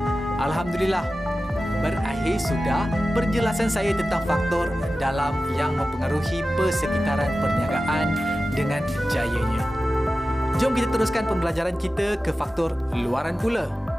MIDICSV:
0, 0, Header, 1, 4, 480
1, 0, Start_track
1, 0, Tempo, 918836
1, 812, Time_signature, 3, 2, 24, 8
1, 1288, Tempo, 891530
1, 2248, Tempo, 855920
1, 4648, Tempo, 878477
1, 5608, Tempo, 921659
1, 6207, End_track
2, 0, Start_track
2, 0, Title_t, "Accordion"
2, 0, Program_c, 0, 21
2, 0, Note_on_c, 0, 68, 82
2, 288, Note_on_c, 0, 77, 57
2, 303, Note_off_c, 0, 68, 0
2, 327, Note_off_c, 0, 77, 0
2, 338, Note_on_c, 0, 76, 76
2, 575, Note_on_c, 0, 74, 82
2, 582, Note_off_c, 0, 76, 0
2, 817, Note_on_c, 0, 76, 88
2, 822, Note_off_c, 0, 74, 0
2, 1038, Note_off_c, 0, 76, 0
2, 1064, Note_on_c, 0, 77, 80
2, 1296, Note_on_c, 0, 80, 82
2, 1301, Note_off_c, 0, 77, 0
2, 1536, Note_on_c, 0, 76, 87
2, 1540, Note_off_c, 0, 80, 0
2, 1778, Note_on_c, 0, 77, 79
2, 1780, Note_off_c, 0, 76, 0
2, 1977, Note_off_c, 0, 77, 0
2, 1985, Note_on_c, 0, 77, 56
2, 2015, Note_off_c, 0, 77, 0
2, 2024, Note_on_c, 0, 76, 94
2, 2239, Note_off_c, 0, 76, 0
2, 2262, Note_on_c, 0, 72, 95
2, 2484, Note_off_c, 0, 72, 0
2, 2510, Note_on_c, 0, 72, 87
2, 2557, Note_off_c, 0, 72, 0
2, 2562, Note_on_c, 0, 74, 56
2, 2580, Note_off_c, 0, 74, 0
2, 2595, Note_on_c, 0, 72, 77
2, 2640, Note_off_c, 0, 72, 0
2, 2648, Note_on_c, 0, 71, 61
2, 2663, Note_off_c, 0, 71, 0
2, 2673, Note_on_c, 0, 72, 80
2, 2740, Note_off_c, 0, 72, 0
2, 2761, Note_on_c, 0, 69, 86
2, 3231, Note_on_c, 0, 74, 77
2, 3245, Note_off_c, 0, 69, 0
2, 3469, Note_on_c, 0, 72, 94
2, 3471, Note_off_c, 0, 74, 0
2, 3700, Note_on_c, 0, 74, 94
2, 3709, Note_off_c, 0, 72, 0
2, 3941, Note_on_c, 0, 76, 97
2, 3942, Note_off_c, 0, 74, 0
2, 4178, Note_on_c, 0, 77, 94
2, 4179, Note_off_c, 0, 76, 0
2, 4657, Note_on_c, 0, 76, 75
2, 4667, Note_off_c, 0, 77, 0
2, 4771, Note_on_c, 0, 74, 77
2, 4776, Note_off_c, 0, 76, 0
2, 4889, Note_on_c, 0, 71, 83
2, 4893, Note_off_c, 0, 74, 0
2, 5126, Note_on_c, 0, 69, 83
2, 5134, Note_off_c, 0, 71, 0
2, 6207, Note_off_c, 0, 69, 0
2, 6207, End_track
3, 0, Start_track
3, 0, Title_t, "Harp"
3, 0, Program_c, 1, 46
3, 0, Note_on_c, 1, 40, 52
3, 0, Note_on_c, 1, 59, 43
3, 0, Note_on_c, 1, 68, 50
3, 804, Note_off_c, 1, 40, 0
3, 811, Note_on_c, 1, 40, 52
3, 1268, Note_off_c, 1, 68, 0
3, 1294, Note_on_c, 1, 56, 46
3, 1295, Note_off_c, 1, 59, 0
3, 1296, Note_on_c, 1, 52, 49
3, 1297, Note_on_c, 1, 59, 43
3, 2247, Note_on_c, 1, 41, 51
3, 2275, Note_off_c, 1, 40, 0
3, 2275, Note_off_c, 1, 52, 0
3, 2275, Note_off_c, 1, 56, 0
3, 2741, Note_on_c, 1, 57, 51
3, 2745, Note_on_c, 1, 60, 46
3, 2748, Note_on_c, 1, 77, 51
3, 2779, Note_off_c, 1, 59, 0
3, 3681, Note_off_c, 1, 77, 0
3, 3702, Note_on_c, 1, 40, 64
3, 3725, Note_off_c, 1, 41, 0
3, 4167, Note_on_c, 1, 56, 53
3, 4172, Note_on_c, 1, 62, 48
3, 4175, Note_on_c, 1, 64, 58
3, 4201, Note_off_c, 1, 57, 0
3, 4428, Note_off_c, 1, 60, 0
3, 5128, Note_on_c, 1, 45, 54
3, 5154, Note_off_c, 1, 40, 0
3, 5154, Note_off_c, 1, 56, 0
3, 5606, Note_on_c, 1, 57, 48
3, 5611, Note_on_c, 1, 60, 44
3, 5612, Note_off_c, 1, 64, 0
3, 5614, Note_on_c, 1, 64, 57
3, 5709, Note_off_c, 1, 62, 0
3, 5847, Note_on_c, 1, 72, 61
3, 6085, Note_on_c, 1, 76, 55
3, 6207, Note_off_c, 1, 45, 0
3, 6207, Note_off_c, 1, 57, 0
3, 6207, Note_off_c, 1, 60, 0
3, 6207, Note_off_c, 1, 64, 0
3, 6207, Note_off_c, 1, 72, 0
3, 6207, Note_off_c, 1, 76, 0
3, 6207, End_track
4, 0, Start_track
4, 0, Title_t, "Cello"
4, 0, Program_c, 2, 42
4, 0, Note_on_c, 2, 47, 70
4, 265, Note_off_c, 2, 47, 0
4, 286, Note_on_c, 2, 57, 44
4, 323, Note_off_c, 2, 57, 0
4, 331, Note_on_c, 2, 56, 63
4, 554, Note_off_c, 2, 56, 0
4, 570, Note_on_c, 2, 53, 65
4, 795, Note_off_c, 2, 53, 0
4, 812, Note_on_c, 2, 56, 80
4, 1035, Note_off_c, 2, 56, 0
4, 1045, Note_on_c, 2, 57, 66
4, 1267, Note_off_c, 2, 57, 0
4, 1284, Note_on_c, 2, 59, 83
4, 1509, Note_off_c, 2, 59, 0
4, 1530, Note_on_c, 2, 56, 79
4, 1753, Note_off_c, 2, 56, 0
4, 1768, Note_on_c, 2, 56, 66
4, 1957, Note_off_c, 2, 56, 0
4, 1969, Note_on_c, 2, 57, 52
4, 2005, Note_off_c, 2, 57, 0
4, 2009, Note_on_c, 2, 56, 74
4, 2231, Note_off_c, 2, 56, 0
4, 2243, Note_on_c, 2, 53, 79
4, 2474, Note_off_c, 2, 53, 0
4, 2496, Note_on_c, 2, 52, 69
4, 2549, Note_off_c, 2, 52, 0
4, 2557, Note_on_c, 2, 53, 48
4, 2576, Note_off_c, 2, 53, 0
4, 2583, Note_on_c, 2, 52, 66
4, 2634, Note_off_c, 2, 52, 0
4, 2637, Note_on_c, 2, 50, 42
4, 2656, Note_off_c, 2, 50, 0
4, 2660, Note_on_c, 2, 52, 59
4, 2733, Note_off_c, 2, 52, 0
4, 2747, Note_on_c, 2, 48, 77
4, 3201, Note_off_c, 2, 48, 0
4, 3228, Note_on_c, 2, 53, 70
4, 3446, Note_off_c, 2, 53, 0
4, 3474, Note_on_c, 2, 52, 69
4, 3689, Note_off_c, 2, 52, 0
4, 3710, Note_on_c, 2, 56, 89
4, 3924, Note_off_c, 2, 56, 0
4, 3947, Note_on_c, 2, 56, 74
4, 4160, Note_off_c, 2, 56, 0
4, 4175, Note_on_c, 2, 56, 78
4, 4629, Note_off_c, 2, 56, 0
4, 4651, Note_on_c, 2, 56, 74
4, 4761, Note_off_c, 2, 56, 0
4, 4773, Note_on_c, 2, 53, 58
4, 4882, Note_off_c, 2, 53, 0
4, 4899, Note_on_c, 2, 50, 62
4, 5116, Note_off_c, 2, 50, 0
4, 5132, Note_on_c, 2, 48, 73
4, 6207, Note_off_c, 2, 48, 0
4, 6207, End_track
0, 0, End_of_file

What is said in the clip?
Alhamdulillah, berakhir sudah penjelasan saya tentang faktor dalam yang mempengaruhi persekitaran perniagaan dengan jayanya. Jom kita teruskan pembelajaran kita ke faktor luaran pula.